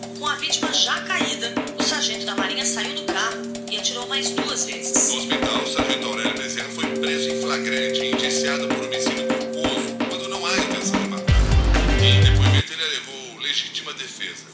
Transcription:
Already playing: ambient pad A#3 G4 D5
0.03 closed hi-hat
0.16 closed hi-hat
0.26 closed hi-hat
0.39 closed hi-hat
0.50 closed hi-hat
0.62 snare, closed hi-hat
0.73 closed hi-hat, open hi-hat
0.86 closed hi-hat
0.97 closed hi-hat
1.10 closed hi-hat
1.20 snare, closed hi-hat
1.33 closed hi-hat
1.44 closed hi-hat
1.56 snare, closed hi-hat
1.67 closed hi-hat
1.80 snare, closed hi-hat
1.91 closed hi-hat
2.03 closed hi-hat
2.14 closed hi-hat
2.27 closed hi-hat
2.38 snare, closed hi-hat
2.50 closed hi-hat
2.61 closed hi-hat
2.74 closed hi-hat
2.85 closed hi-hat
2.97 closed hi-hat
3.08 snare, closed hi-hat
3.21 closed hi-hat
3.31 closed hi-hat
3.44 closed hi-hat
3.55 closed hi-hat
3.68 closed hi-hat
3.78 ambient pad C5, closed hi-hat
3.91 closed hi-hat
4.02 closed hi-hat
4.14 closed hi-hat
4.25 closed hi-hat
4.38 snare, closed hi-hat
4.49 closed hi-hat, open hi-hat
4.61 closed hi-hat
4.72 closed hi-hat
4.84 closed hi-hat
4.95 snare, closed hi-hat
5.08 closed hi-hat
5.19 closed hi-hat
5.32 snare, closed hi-hat
5.42 snare, closed hi-hat
5.55 snare, closed hi-hat
5.66 closed hi-hat
5.79 snare, closed hi-hat
5.89 snare, closed hi-hat
6.02 closed hi-hat
6.13 closed hi-hat
6.25 snare, closed hi-hat
6.36 closed hi-hat
6.49 closed hi-hat
6.60 closed hi-hat
6.72 closed hi-hat
6.83 snare, closed hi-hat
6.96 closed hi-hat
7.06 closed hi-hat
7.19 closed hi-hat
7.30 closed hi-hat
7.42 closed hi-hat
7.53 closed hi-hat
7.66 closed hi-hat
7.77 closed hi-hat
7.89 closed hi-hat
8.00 closed hi-hat
8.13 snare, closed hi-hat
8.23 closed hi-hat, open hi-hat
8.36 closed hi-hat
8.47 closed hi-hat
8.59 closed hi-hat
8.70 snare, closed hi-hat
8.83 closed hi-hat
8.94 closed hi-hat
9.06 snare, closed hi-hat
9.17 closed hi-hat
9.30 snare, closed hi-hat
9.41 closed hi-hat
9.53 closed hi-hat
9.64 snare, closed hi-hat
9.77 snare, closed hi-hat
9.88 closed hi-hat
10.00 snare, closed hi-hat
10.11 closed hi-hat
10.24 closed hi-hat
10.35 closed hi-hat, swell
10.47 closed hi-hat
10.58 snare, closed hi-hat
10.71 snare, closed hi-hat
10.81 closed hi-hat
10.94 snare, closed hi-hat
11.05 closed hi-hat
11.17 closed hi-hat
11.28 detuned saw bass G1, overdriven electric guitar G3, ambient pad A#3 G4 D5, kick, closed hi-hat, downlifter
11.41 closed hi-hat
11.52 overdriven electric guitar G4, kick, closed hi-hat
11.64 closed hi-hat
11.75 overdriven electric guitar F3, snare, clap, closed hi-hat
11.88 overdriven electric guitar G3, snare, closed hi-hat
11.99 detuned saw bass G2, closed hi-hat, open hi-hat
12.11 closed hi-hat
12.22 kick, closed hi-hat
12.35 closed hi-hat
12.46 overdriven electric guitar G4, snare, closed hi-hat
12.58 overdriven electric guitar G3, closed hi-hat

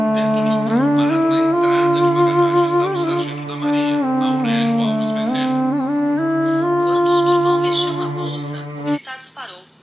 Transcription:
Already playing: string section D3, duduk A3
0.69 duduk D4
1.11 duduk E4
1.53 duduk F4
2.86 duduk G4
2.95 duduk F4
3.04 duduk E4
3.12 duduk F4
3.62 duduk D4
4.03 duduk C4
4.37 duduk C4
4.44 duduk A#3
4.86 duduk A3
5.30 duduk C4
5.73 duduk D4
5.80 duduk C4
5.89 duduk D4
6.19 duduk E4
6.64 duduk F4
7.07 string section D3
8.83 duduk D4

